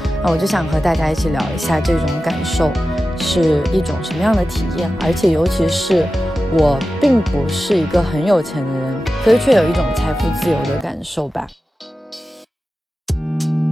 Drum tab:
CC |--------|--------|--------|--------|
HH |xxxxxxxx|xxxxxxxx|xxxxxxxx|xxxxxxxx|
SD |--o---o-|--o---o-|--o---o-|--o---o-|
BD |o--ooo--|o--ooo--|o--oo---|o--ooo--|

CC |--------|x-------|
HH |xxxx----|xxxxxxxx|
SD |--o-----|--o---o-|
BD |o--o----|o--ooo--|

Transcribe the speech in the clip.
那我就想和大家一起聊一下这种感受是一种什么样的体验，而且尤其是我并不是一个很有钱的人，可是却有一种财富自由的感受吧。